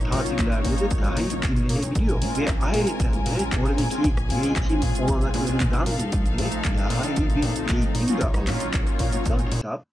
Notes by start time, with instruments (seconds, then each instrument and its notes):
Already playing: analog synth bass A#1, string section D#4 C#5
0.00 cabasa
0.12 analog synth bass A#2, analog polysynth F#3 A#3 C#4 F4, open hi-hat, high conga, low conga
0.26 analog synth bass A#1, closed hi-hat, cabasa
0.39 analog synth bass A#1, kick, clap, closed hi-hat, high bongo, cabasa
0.52 closed hi-hat, cabasa
0.64 analog synth bass A#2, kick, open hi-hat, high bongo
0.78 closed hi-hat, cabasa
0.91 analog synth bass A#1, kick, closed hi-hat, cabasa
1.04 closed hi-hat, high bongo, cabasa
1.17 analog synth bass A#2, open hi-hat, high conga, low conga
1.30 analog synth bass A#1, analog polysynth F#3 A#3 C#4 F4, closed hi-hat, high bongo, cabasa
1.43 analog synth bass A#1, kick, clap, closed hi-hat, cabasa
1.56 closed hi-hat, cabasa
1.69 analog synth bass A#2, open hi-hat, high bongo
1.83 closed hi-hat, low conga, cabasa
1.95 analog synth bass A#1, string section A#4 G#5, kick, closed hi-hat, cabasa
2.09 closed hi-hat, cabasa
2.20 analog synth bass A#2, analog polysynth G#3 C4 C#4 F4, open hi-hat, high bongo, high conga
2.35 analog synth bass A#1, closed hi-hat, cabasa
2.48 analog synth bass A#1, kick, clap, closed hi-hat, high bongo, cabasa
2.61 closed hi-hat, cabasa
2.74 analog synth bass A#2, open hi-hat
2.87 closed hi-hat, high bongo, cabasa
3.00 analog synth bass A#1, kick, closed hi-hat, cabasa
3.13 closed hi-hat, high bongo, cabasa
3.26 analog synth bass A#2, open hi-hat, high conga
3.38 analog synth bass A#1, analog polysynth G#3 C4 C#4 F4, closed hi-hat, cabasa
3.52 analog synth bass A#1, kick, clap, closed hi-hat, high bongo, cabasa
3.65 closed hi-hat, cabasa
3.78 analog synth bass A#2, open hi-hat, high bongo, low conga
3.91 analog polysynth G#3 C4 C#4 F4, closed hi-hat, cabasa
4.03 analog synth bass A#1, string section G#4, kick, closed hi-hat, cabasa
4.17 cross-stick, closed hi-hat, high bongo, cabasa
4.29 analog synth bass A#2, analog polysynth G#3 C4 C#4 F4, open hi-hat, high conga, low conga
4.43 analog synth bass A#1, closed hi-hat, high bongo, cabasa
4.56 analog synth bass A#1, kick, clap, closed hi-hat, cabasa
4.69 closed hi-hat, cabasa
4.82 analog synth bass A#2, kick, open hi-hat, high bongo
4.95 closed hi-hat, cabasa
5.08 analog synth bass A#1, kick, closed hi-hat, high bongo, cabasa
5.21 closed hi-hat, cabasa
5.34 analog synth bass A#2, analog polysynth G#3 C4 C#4 F4, open hi-hat, high conga, low conga
5.47 analog synth bass A#1, analog polysynth G#3 C4 C#4 F4, closed hi-hat, high bongo, cabasa
5.60 analog synth bass A#1, kick, clap, closed hi-hat, cabasa
5.73 closed hi-hat, high bongo, cabasa
5.86 analog synth bass A#2, string section D#4 A4 F5, open hi-hat
5.98 closed hi-hat, low conga, cabasa
6.12 analog synth bass A#1, kick, closed hi-hat, high bongo, cabasa
6.26 closed hi-hat, cabasa
6.38 analog synth bass A#2, analog polysynth F3 A3 C4 D#4, open hi-hat, high bongo, high conga
6.51 analog synth bass A#1, closed hi-hat, cabasa
6.64 analog synth bass A#1, kick, clap, closed hi-hat, cabasa
6.78 closed hi-hat, high bongo, cabasa
6.90 analog synth bass A#2, open hi-hat
7.03 closed hi-hat, high bongo, cabasa
7.16 analog synth bass A#1, kick, closed hi-hat, cabasa
7.30 closed hi-hat, cabasa
7.42 analog synth bass A#2, open hi-hat, high bongo, high conga
7.56 analog synth bass A#1, analog polysynth F3 A3 C4 D#4, closed hi-hat, cabasa
7.68 analog synth bass A#1, kick, clap, closed hi-hat, high bongo, cabasa
7.82 closed hi-hat, cabasa
7.95 analog synth bass A#2, string section C#5, open hi-hat, low conga
8.08 analog polysynth F#3 A#3 C#4 F4, closed hi-hat, high bongo, cabasa
8.21 analog synth bass A#1, kick, closed hi-hat, cabasa
8.34 cross-stick, closed hi-hat, high bongo, cabasa
8.46 analog synth bass A#2, analog polysynth F#3 A#3 C#4 F4, clap, open hi-hat, high conga, low conga
8.60 analog synth bass A#1, closed hi-hat, cabasa
8.73 analog synth bass A#1, kick, clap, closed hi-hat, high bongo, cabasa
8.87 closed hi-hat, cabasa
8.99 analog synth bass A#2, kick, open hi-hat, high bongo
9.12 closed hi-hat, cabasa
9.26 analog synth bass A#1, kick, closed hi-hat, cabasa
9.39 closed hi-hat, high bongo, cabasa
9.52 analog synth bass A#2, open hi-hat, high conga, low conga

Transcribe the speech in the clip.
tatillerde de daha iyi dinlenebiliyor. Ve ayrıca de oradaki eğitim olanaklarından dolayı da daha iyi bir eğitim de alabiliyor. Kutsal kitap